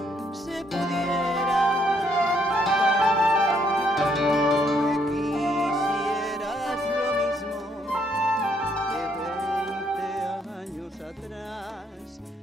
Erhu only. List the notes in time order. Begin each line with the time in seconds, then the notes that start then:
0.74 F5
1.37 G5
2.03 F5
2.35 G5
2.52 A5
2.68 G5
3.02 A5
3.19 A5
3.35 G5
3.52 F5
3.68 G5
4.01 D5
5.34 F5
5.68 G5
6.67 D5
7.90 C6
7.97 A5
8.44 G5
8.62 A5
8.76 G5
8.94 F5
9.20 A5
9.26 G5